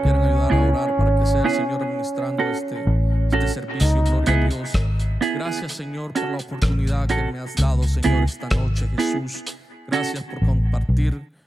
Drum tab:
HH |----------------|xxxxxxx-x-xxxxx-|xxxxxxx-x-xx----|
SD |----------------|----r-------r---|----r-----------|
BD |----------------|----o-------o---|----o-----------|